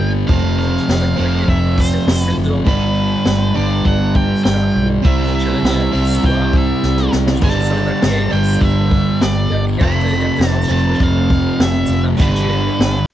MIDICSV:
0, 0, Header, 1, 5, 480
1, 0, Start_track
1, 0, Key_signature, 1, "major"
1, 0, Tempo, 595238
1, 238, Time_signature, 4, 2, 24, 8
1, 10532, End_track
2, 0, Start_track
2, 0, Title_t, "Lead electric guitar"
2, 0, Program_c, 0, 29
2, 0, Note_on_c, 0, 79, 97
2, 82, Note_off_c, 0, 79, 0
2, 223, Note_on_c, 0, 77, 100
2, 466, Note_off_c, 0, 77, 0
2, 476, Note_on_c, 0, 77, 89
2, 1199, Note_off_c, 0, 77, 0
2, 1202, Note_on_c, 0, 76, 90
2, 1445, Note_off_c, 0, 76, 0
2, 1451, Note_on_c, 0, 72, 75
2, 1765, Note_off_c, 0, 72, 0
2, 1765, Note_on_c, 0, 71, 75
2, 1890, Note_off_c, 0, 71, 0
2, 2158, Note_on_c, 0, 71, 88
2, 2871, Note_off_c, 0, 71, 0
2, 2874, Note_on_c, 0, 74, 90
2, 3105, Note_on_c, 0, 78, 106
2, 3120, Note_off_c, 0, 74, 0
2, 3351, Note_off_c, 0, 78, 0
2, 3354, Note_on_c, 0, 79, 99
2, 3573, Note_off_c, 0, 79, 0
2, 3582, Note_on_c, 0, 79, 98
2, 3921, Note_off_c, 0, 79, 0
2, 4074, Note_on_c, 0, 76, 101
2, 4304, Note_off_c, 0, 76, 0
2, 4313, Note_on_c, 0, 76, 93
2, 5048, Note_off_c, 0, 76, 0
2, 5051, Note_on_c, 0, 79, 98
2, 5288, Note_off_c, 0, 79, 0
2, 5301, Note_on_c, 0, 76, 81
2, 5734, Note_off_c, 0, 76, 0
2, 6000, Note_on_c, 0, 81, 93
2, 6710, Note_off_c, 0, 81, 0
2, 6713, Note_on_c, 0, 79, 92
2, 6940, Note_on_c, 0, 76, 96
2, 6960, Note_off_c, 0, 79, 0
2, 7434, Note_off_c, 0, 76, 0
2, 7437, Note_on_c, 0, 74, 93
2, 7770, Note_off_c, 0, 74, 0
2, 7926, Note_on_c, 0, 83, 102
2, 8450, Note_off_c, 0, 83, 0
2, 8450, Note_on_c, 0, 81, 102
2, 8644, Note_off_c, 0, 81, 0
2, 8647, Note_on_c, 0, 81, 100
2, 8887, Note_off_c, 0, 81, 0
2, 8894, Note_on_c, 0, 77, 102
2, 9372, Note_off_c, 0, 77, 0
2, 9375, Note_on_c, 0, 76, 91
2, 9700, Note_off_c, 0, 76, 0
2, 9849, Note_on_c, 0, 71, 90
2, 10532, Note_off_c, 0, 71, 0
2, 10532, End_track
3, 0, Start_track
3, 0, Title_t, "Overdriven electric guitar"
3, 0, Program_c, 1, 29
3, 0, Note_on_c, 1, 43, 66
3, 0, Note_on_c, 1, 50, 71
3, 0, Note_on_c, 1, 55, 78
3, 0, Note_on_c, 1, 59, 83
3, 0, Note_on_c, 1, 62, 82
3, 215, Note_off_c, 1, 62, 0
3, 219, Note_off_c, 1, 59, 0
3, 221, Note_off_c, 1, 43, 0
3, 221, Note_off_c, 1, 55, 0
3, 224, Note_on_c, 1, 41, 97
3, 226, Note_off_c, 1, 50, 0
3, 235, Note_on_c, 1, 48, 88
3, 239, Note_on_c, 1, 53, 93
3, 246, Note_on_c, 1, 57, 93
3, 254, Note_on_c, 1, 60, 96
3, 928, Note_off_c, 1, 60, 0
3, 935, Note_off_c, 1, 41, 0
3, 937, Note_on_c, 1, 60, 85
3, 940, Note_off_c, 1, 48, 0
3, 942, Note_off_c, 1, 53, 0
3, 945, Note_off_c, 1, 57, 0
3, 948, Note_on_c, 1, 57, 80
3, 954, Note_on_c, 1, 53, 81
3, 962, Note_on_c, 1, 48, 67
3, 964, Note_on_c, 1, 41, 73
3, 2130, Note_off_c, 1, 60, 0
3, 2133, Note_off_c, 1, 41, 0
3, 2136, Note_on_c, 1, 43, 92
3, 2138, Note_off_c, 1, 53, 0
3, 2141, Note_off_c, 1, 48, 0
3, 2144, Note_on_c, 1, 50, 97
3, 2152, Note_off_c, 1, 57, 0
3, 2153, Note_on_c, 1, 55, 96
3, 2155, Note_on_c, 1, 59, 98
3, 2165, Note_on_c, 1, 62, 103
3, 2847, Note_off_c, 1, 62, 0
3, 2850, Note_off_c, 1, 43, 0
3, 2854, Note_off_c, 1, 50, 0
3, 2856, Note_off_c, 1, 59, 0
3, 2857, Note_on_c, 1, 62, 90
3, 2866, Note_on_c, 1, 59, 73
3, 2869, Note_off_c, 1, 55, 0
3, 2872, Note_on_c, 1, 55, 74
3, 2876, Note_on_c, 1, 50, 72
3, 2886, Note_on_c, 1, 43, 64
3, 4047, Note_off_c, 1, 50, 0
3, 4049, Note_off_c, 1, 62, 0
3, 4050, Note_on_c, 1, 48, 93
3, 4054, Note_off_c, 1, 59, 0
3, 4062, Note_off_c, 1, 55, 0
3, 4064, Note_off_c, 1, 43, 0
3, 4065, Note_on_c, 1, 55, 96
3, 4073, Note_on_c, 1, 60, 98
3, 4080, Note_on_c, 1, 64, 96
3, 4766, Note_off_c, 1, 48, 0
3, 4766, Note_off_c, 1, 64, 0
3, 4776, Note_on_c, 1, 64, 85
3, 4778, Note_off_c, 1, 60, 0
3, 4790, Note_on_c, 1, 60, 81
3, 4792, Note_off_c, 1, 55, 0
3, 4796, Note_on_c, 1, 55, 76
3, 4805, Note_on_c, 1, 48, 71
3, 5970, Note_off_c, 1, 64, 0
3, 5977, Note_off_c, 1, 60, 0
3, 5978, Note_on_c, 1, 43, 85
3, 5979, Note_off_c, 1, 55, 0
3, 5982, Note_off_c, 1, 48, 0
3, 5985, Note_on_c, 1, 50, 91
3, 5988, Note_on_c, 1, 55, 88
3, 5994, Note_on_c, 1, 59, 89
3, 6006, Note_on_c, 1, 62, 90
3, 6682, Note_off_c, 1, 62, 0
3, 6687, Note_off_c, 1, 59, 0
3, 6691, Note_off_c, 1, 43, 0
3, 6691, Note_on_c, 1, 62, 80
3, 6695, Note_off_c, 1, 50, 0
3, 6696, Note_off_c, 1, 55, 0
3, 6697, Note_on_c, 1, 59, 79
3, 6705, Note_on_c, 1, 55, 76
3, 6710, Note_on_c, 1, 50, 70
3, 6714, Note_on_c, 1, 43, 68
3, 7888, Note_off_c, 1, 62, 0
3, 7891, Note_off_c, 1, 59, 0
3, 7895, Note_off_c, 1, 55, 0
3, 7898, Note_off_c, 1, 43, 0
3, 7898, Note_off_c, 1, 50, 0
3, 7901, Note_on_c, 1, 41, 91
3, 7909, Note_on_c, 1, 48, 99
3, 7921, Note_on_c, 1, 53, 94
3, 7924, Note_on_c, 1, 57, 94
3, 7932, Note_on_c, 1, 60, 101
3, 8609, Note_off_c, 1, 60, 0
3, 8613, Note_off_c, 1, 41, 0
3, 8617, Note_off_c, 1, 48, 0
3, 8619, Note_on_c, 1, 60, 84
3, 8623, Note_off_c, 1, 53, 0
3, 8629, Note_off_c, 1, 57, 0
3, 8633, Note_on_c, 1, 57, 82
3, 8635, Note_on_c, 1, 53, 80
3, 8640, Note_on_c, 1, 48, 74
3, 8650, Note_on_c, 1, 41, 68
3, 9812, Note_off_c, 1, 60, 0
3, 9815, Note_off_c, 1, 41, 0
3, 9818, Note_on_c, 1, 43, 90
3, 9820, Note_off_c, 1, 53, 0
3, 9823, Note_off_c, 1, 48, 0
3, 9828, Note_on_c, 1, 50, 92
3, 9837, Note_on_c, 1, 55, 94
3, 9838, Note_off_c, 1, 57, 0
3, 9841, Note_on_c, 1, 59, 99
3, 9846, Note_on_c, 1, 62, 106
3, 10532, Note_off_c, 1, 43, 0
3, 10532, Note_off_c, 1, 50, 0
3, 10532, Note_off_c, 1, 55, 0
3, 10532, Note_off_c, 1, 59, 0
3, 10532, Note_off_c, 1, 62, 0
3, 10532, End_track
4, 0, Start_track
4, 0, Title_t, "Fingered electric bass"
4, 0, Program_c, 2, 33
4, 0, Note_on_c, 2, 31, 85
4, 188, Note_off_c, 2, 31, 0
4, 237, Note_on_c, 2, 29, 97
4, 623, Note_off_c, 2, 29, 0
4, 712, Note_on_c, 2, 29, 83
4, 906, Note_off_c, 2, 29, 0
4, 959, Note_on_c, 2, 29, 85
4, 1150, Note_off_c, 2, 29, 0
4, 1194, Note_on_c, 2, 29, 88
4, 1580, Note_off_c, 2, 29, 0
4, 1668, Note_on_c, 2, 29, 90
4, 1863, Note_off_c, 2, 29, 0
4, 1914, Note_on_c, 2, 30, 85
4, 2106, Note_off_c, 2, 30, 0
4, 2150, Note_on_c, 2, 31, 92
4, 2537, Note_off_c, 2, 31, 0
4, 2629, Note_on_c, 2, 31, 85
4, 2823, Note_off_c, 2, 31, 0
4, 2875, Note_on_c, 2, 31, 83
4, 3067, Note_off_c, 2, 31, 0
4, 3102, Note_on_c, 2, 31, 88
4, 3492, Note_off_c, 2, 31, 0
4, 3588, Note_on_c, 2, 31, 89
4, 3782, Note_off_c, 2, 31, 0
4, 3833, Note_on_c, 2, 35, 89
4, 4025, Note_off_c, 2, 35, 0
4, 4070, Note_on_c, 2, 36, 90
4, 4456, Note_off_c, 2, 36, 0
4, 4534, Note_on_c, 2, 36, 87
4, 4734, Note_off_c, 2, 36, 0
4, 4788, Note_on_c, 2, 36, 81
4, 4983, Note_off_c, 2, 36, 0
4, 5026, Note_on_c, 2, 36, 88
4, 5414, Note_off_c, 2, 36, 0
4, 5509, Note_on_c, 2, 36, 95
4, 5703, Note_off_c, 2, 36, 0
4, 5748, Note_on_c, 2, 36, 88
4, 5943, Note_off_c, 2, 36, 0
4, 5979, Note_on_c, 2, 31, 94
4, 6370, Note_off_c, 2, 31, 0
4, 6474, Note_on_c, 2, 31, 87
4, 6666, Note_off_c, 2, 31, 0
4, 6713, Note_on_c, 2, 31, 79
4, 6906, Note_off_c, 2, 31, 0
4, 6947, Note_on_c, 2, 31, 87
4, 7335, Note_off_c, 2, 31, 0
4, 7433, Note_on_c, 2, 31, 92
4, 7626, Note_off_c, 2, 31, 0
4, 7670, Note_on_c, 2, 31, 85
4, 7864, Note_off_c, 2, 31, 0
4, 7908, Note_on_c, 2, 29, 93
4, 8297, Note_off_c, 2, 29, 0
4, 8378, Note_on_c, 2, 29, 90
4, 8577, Note_off_c, 2, 29, 0
4, 8624, Note_on_c, 2, 29, 86
4, 8821, Note_off_c, 2, 29, 0
4, 8871, Note_on_c, 2, 29, 93
4, 9258, Note_off_c, 2, 29, 0
4, 9348, Note_on_c, 2, 29, 92
4, 9544, Note_off_c, 2, 29, 0
4, 9585, Note_on_c, 2, 29, 89
4, 9782, Note_off_c, 2, 29, 0
4, 9837, Note_on_c, 2, 31, 92
4, 10222, Note_off_c, 2, 31, 0
4, 10315, Note_on_c, 2, 31, 89
4, 10507, Note_off_c, 2, 31, 0
4, 10532, End_track
5, 0, Start_track
5, 0, Title_t, "Drums"
5, 1, Note_on_c, 9, 46, 57
5, 82, Note_off_c, 9, 46, 0
5, 236, Note_on_c, 9, 36, 103
5, 238, Note_on_c, 9, 46, 73
5, 317, Note_off_c, 9, 36, 0
5, 318, Note_off_c, 9, 46, 0
5, 475, Note_on_c, 9, 46, 58
5, 555, Note_off_c, 9, 46, 0
5, 718, Note_on_c, 9, 46, 78
5, 720, Note_on_c, 9, 38, 104
5, 798, Note_off_c, 9, 46, 0
5, 801, Note_off_c, 9, 38, 0
5, 961, Note_on_c, 9, 46, 56
5, 1041, Note_off_c, 9, 46, 0
5, 1195, Note_on_c, 9, 36, 79
5, 1197, Note_on_c, 9, 46, 76
5, 1275, Note_off_c, 9, 36, 0
5, 1277, Note_off_c, 9, 46, 0
5, 1434, Note_on_c, 9, 36, 88
5, 1436, Note_on_c, 9, 46, 55
5, 1515, Note_off_c, 9, 36, 0
5, 1517, Note_off_c, 9, 46, 0
5, 1673, Note_on_c, 9, 46, 71
5, 1676, Note_on_c, 9, 38, 112
5, 1754, Note_off_c, 9, 46, 0
5, 1756, Note_off_c, 9, 38, 0
5, 1910, Note_on_c, 9, 46, 57
5, 1990, Note_off_c, 9, 46, 0
5, 2144, Note_on_c, 9, 46, 72
5, 2151, Note_on_c, 9, 36, 113
5, 2225, Note_off_c, 9, 46, 0
5, 2231, Note_off_c, 9, 36, 0
5, 2388, Note_on_c, 9, 46, 53
5, 2468, Note_off_c, 9, 46, 0
5, 2622, Note_on_c, 9, 46, 68
5, 2625, Note_on_c, 9, 38, 107
5, 2703, Note_off_c, 9, 46, 0
5, 2705, Note_off_c, 9, 38, 0
5, 2868, Note_on_c, 9, 46, 55
5, 2948, Note_off_c, 9, 46, 0
5, 3102, Note_on_c, 9, 46, 70
5, 3108, Note_on_c, 9, 36, 78
5, 3182, Note_off_c, 9, 46, 0
5, 3188, Note_off_c, 9, 36, 0
5, 3341, Note_on_c, 9, 46, 52
5, 3347, Note_on_c, 9, 36, 83
5, 3422, Note_off_c, 9, 46, 0
5, 3428, Note_off_c, 9, 36, 0
5, 3587, Note_on_c, 9, 46, 75
5, 3589, Note_on_c, 9, 38, 108
5, 3667, Note_off_c, 9, 46, 0
5, 3670, Note_off_c, 9, 38, 0
5, 3834, Note_on_c, 9, 46, 57
5, 3915, Note_off_c, 9, 46, 0
5, 4070, Note_on_c, 9, 46, 78
5, 4071, Note_on_c, 9, 36, 115
5, 4151, Note_off_c, 9, 46, 0
5, 4152, Note_off_c, 9, 36, 0
5, 4313, Note_on_c, 9, 46, 56
5, 4394, Note_off_c, 9, 46, 0
5, 4553, Note_on_c, 9, 46, 72
5, 4555, Note_on_c, 9, 38, 100
5, 4633, Note_off_c, 9, 46, 0
5, 4636, Note_off_c, 9, 38, 0
5, 4791, Note_on_c, 9, 46, 56
5, 4871, Note_off_c, 9, 46, 0
5, 5029, Note_on_c, 9, 36, 84
5, 5030, Note_on_c, 9, 46, 75
5, 5110, Note_off_c, 9, 36, 0
5, 5111, Note_off_c, 9, 46, 0
5, 5268, Note_on_c, 9, 36, 85
5, 5270, Note_on_c, 9, 46, 58
5, 5349, Note_off_c, 9, 36, 0
5, 5350, Note_off_c, 9, 46, 0
5, 5511, Note_on_c, 9, 38, 60
5, 5592, Note_off_c, 9, 38, 0
5, 5625, Note_on_c, 9, 38, 61
5, 5705, Note_off_c, 9, 38, 0
5, 5746, Note_on_c, 9, 38, 81
5, 5826, Note_off_c, 9, 38, 0
5, 5865, Note_on_c, 9, 38, 84
5, 5946, Note_off_c, 9, 38, 0
5, 5976, Note_on_c, 9, 46, 73
5, 5976, Note_on_c, 9, 55, 83
5, 5984, Note_on_c, 9, 36, 107
5, 6056, Note_off_c, 9, 46, 0
5, 6056, Note_off_c, 9, 55, 0
5, 6065, Note_off_c, 9, 36, 0
5, 6225, Note_on_c, 9, 46, 56
5, 6306, Note_off_c, 9, 46, 0
5, 6467, Note_on_c, 9, 46, 68
5, 6470, Note_on_c, 9, 38, 110
5, 6548, Note_off_c, 9, 46, 0
5, 6551, Note_off_c, 9, 38, 0
5, 6705, Note_on_c, 9, 46, 50
5, 6786, Note_off_c, 9, 46, 0
5, 6944, Note_on_c, 9, 46, 69
5, 6947, Note_on_c, 9, 36, 84
5, 7025, Note_off_c, 9, 46, 0
5, 7027, Note_off_c, 9, 36, 0
5, 7188, Note_on_c, 9, 36, 85
5, 7190, Note_on_c, 9, 46, 53
5, 7269, Note_off_c, 9, 36, 0
5, 7270, Note_off_c, 9, 46, 0
5, 7428, Note_on_c, 9, 46, 74
5, 7430, Note_on_c, 9, 38, 111
5, 7509, Note_off_c, 9, 46, 0
5, 7511, Note_off_c, 9, 38, 0
5, 7672, Note_on_c, 9, 46, 56
5, 7753, Note_off_c, 9, 46, 0
5, 7910, Note_on_c, 9, 46, 70
5, 7911, Note_on_c, 9, 36, 109
5, 7990, Note_off_c, 9, 46, 0
5, 7991, Note_off_c, 9, 36, 0
5, 8154, Note_on_c, 9, 46, 56
5, 8234, Note_off_c, 9, 46, 0
5, 8392, Note_on_c, 9, 46, 75
5, 8394, Note_on_c, 9, 38, 106
5, 8472, Note_off_c, 9, 46, 0
5, 8475, Note_off_c, 9, 38, 0
5, 8632, Note_on_c, 9, 46, 58
5, 8713, Note_off_c, 9, 46, 0
5, 8869, Note_on_c, 9, 46, 77
5, 8872, Note_on_c, 9, 36, 85
5, 8950, Note_off_c, 9, 46, 0
5, 8952, Note_off_c, 9, 36, 0
5, 9111, Note_on_c, 9, 46, 62
5, 9113, Note_on_c, 9, 36, 89
5, 9192, Note_off_c, 9, 46, 0
5, 9194, Note_off_c, 9, 36, 0
5, 9352, Note_on_c, 9, 46, 80
5, 9354, Note_on_c, 9, 38, 112
5, 9432, Note_off_c, 9, 46, 0
5, 9435, Note_off_c, 9, 38, 0
5, 9596, Note_on_c, 9, 46, 60
5, 9677, Note_off_c, 9, 46, 0
5, 9836, Note_on_c, 9, 36, 110
5, 9836, Note_on_c, 9, 46, 80
5, 9916, Note_off_c, 9, 46, 0
5, 9917, Note_off_c, 9, 36, 0
5, 10082, Note_on_c, 9, 46, 58
5, 10163, Note_off_c, 9, 46, 0
5, 10323, Note_on_c, 9, 46, 72
5, 10326, Note_on_c, 9, 38, 107
5, 10404, Note_off_c, 9, 46, 0
5, 10406, Note_off_c, 9, 38, 0
5, 10532, End_track
0, 0, End_of_file